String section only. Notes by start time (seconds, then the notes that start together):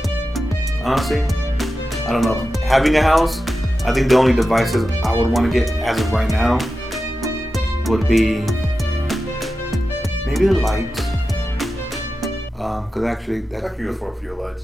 0.04 C3 D3 A#3
2.54 F3 G4
5.04 A#3 D#4
7.54 D3 C4 F4
10.04 C3 D3 A#3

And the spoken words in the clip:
honestly, I don't know. Having a house, I think the only devices I would want to get as of right now would be maybe the light. Um, cause actually I that could go for a few lights.